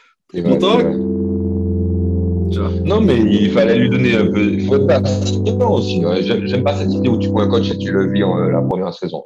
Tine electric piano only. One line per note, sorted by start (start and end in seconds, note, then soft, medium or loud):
0.46 3.24 G3 medium
0.46 3.25 C4 medium
0.50 3.26 E4 medium
0.50 3.28 F4 medium
0.55 3.29 A4 medium
3.25 6.44 G3 medium
3.25 6.45 B3 medium
3.30 6.46 D4 medium
3.30 6.47 F#4 medium
3.35 6.49 A4 medium
6.85 8.71 G3 medium
6.85 8.71 C4 medium
6.90 8.71 D4 medium
6.90 8.71 E4 medium
6.95 8.71 B4 medium